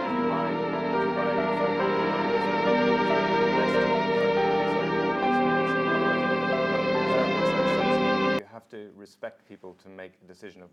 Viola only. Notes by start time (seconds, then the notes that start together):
0.06 E4
0.49 A4
0.93 G4
1.36 D4
1.79 E4
2.22 A4
2.66 G4
3.52 C5
3.94 A#4
4.36 A4
4.79 G4
6.95 F4
7.37 E4
7.79 G4